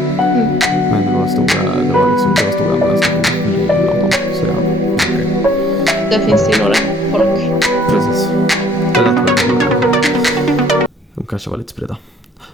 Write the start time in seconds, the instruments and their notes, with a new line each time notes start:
Already playing: supersaw synth D3 F#3 B3 F#4
0.19 supersaw synth D3 F#3 B3 F#4, grand piano F#5
0.40 supersaw synth D3 F#3 B3 F#4
0.62 supersaw synth D3 F#3 B3 F#4, grand piano F#5, clap
0.84 supersaw synth D3 F#3 B3 F#4
1.06 supersaw synth D3 F#3 B3 F#4
1.28 supersaw synth D3 F#3 B3 F#4
1.50 supersaw synth D3 F#3 B3 F#4, clap
1.72 supersaw synth D3 F#3 B3 F#4
1.94 supersaw synth E3 G3 B3 G4, grand piano B4
2.16 supersaw synth E3 G3 B3 G4
2.37 supersaw synth E3 G3 B3 G4, grand piano D5, clap
2.60 supersaw synth E3 G3 B3 G4
2.81 supersaw synth E3 G3 B3 G4, grand piano D5
3.03 supersaw synth E3 G3 B3 G4, clap
3.25 supersaw synth E3 G3 B3 G4, clap
3.47 supersaw synth E3 G3 B3 G4
3.69 supersaw synth E3 G3 B3 F#4, grand piano D5
3.91 supersaw synth E3 G3 B3 F#4
4.13 supersaw synth E3 G3 B3 F#4, grand piano C#5, clap
4.35 supersaw synth E3 G3 B3 F#4
4.57 supersaw synth E3 G3 B3 F#4
4.78 supersaw synth E3 G3 B3 F#4
5.01 supersaw synth E3 G3 B3 F#4, clap
5.22 supersaw synth E3 G3 B3 F#4
5.44 supersaw synth E3 G3 C#4 G4, grand piano C#5
5.66 supersaw synth E3 G3 C#4 G4
5.88 supersaw synth E3 G3 C#4 G4, grand piano E5, clap
6.10 supersaw synth E3 G3 C#4 G4
6.31 supersaw synth E3 G3 C#4 G4, grand piano C#5
6.54 supersaw synth E3 G3 C#4 G4, clap
6.76 supersaw synth E3 G3 C#4 G4, clap
6.98 supersaw synth E3 G3 C#4 G4
7.19 supersaw synth E3 G3 B3 G4, grand piano C#5
7.41 supersaw synth E3 G3 B3 G4
7.63 supersaw synth E3 G3 B3 G4, grand piano B4, clap
7.85 supersaw synth E3 G3 B3 G4
8.07 supersaw synth E3 G3 B3 G4
8.29 supersaw synth E3 G3 B3 G4
8.51 supersaw synth E3 G3 B3 G4, clap
8.72 supersaw synth E3 G3 B3 G4
8.95 supersaw synth D3 F#3 B3 F#4, grand piano F#4, synth arpeggio sound B4, synth pluck B4
9.06 synth pluck B3, synth arpeggio sound F#4
9.16 supersaw synth D3 F#3 B3 F#4, synth pluck B3, synth arpeggio sound D4
9.27 synth arpeggio sound B3, synth pluck C#5
9.38 supersaw synth D3 F#3 B3 F#4, synth pluck B3, grand piano A#4, synth arpeggio sound B4, clap
9.49 synth pluck B3, synth arpeggio sound F#4
9.60 supersaw synth D3 F#3 B3 F#4, synth arpeggio sound D4, synth pluck C#5
9.71 synth arpeggio sound B3, synth pluck B3
9.82 supersaw synth D3 F#3 B3 F#4, synth pluck B3, grand piano A#4, synth arpeggio sound B4
9.93 synth arpeggio sound F#4, synth pluck D5
10.04 supersaw synth D3 F#3 B3 F#4, synth arpeggio sound D4, clap
10.15 synth arpeggio sound B3
10.26 supersaw synth D3 F#3 B3 F#4, synth arpeggio sound B4, clap
10.37 synth arpeggio sound F#4
10.48 supersaw synth D3 F#3 B3 F#4, synth arpeggio sound D4
10.59 synth arpeggio sound B3
10.69 supersaw synth D3 F#3 B3 F#4, grand piano A#4, synth arpeggio sound B4, synth pluck D5
10.81 synth arpeggio sound F#4, synth pluck F#4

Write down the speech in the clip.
Mm. Men det var stora, det var liksom, det var stora ambulansstationer Mm. i London. Så ja, Okej. Där finns det ju Eh. några folk. precis. Eller ett var i London i alla fall. De kanske var lite spridda.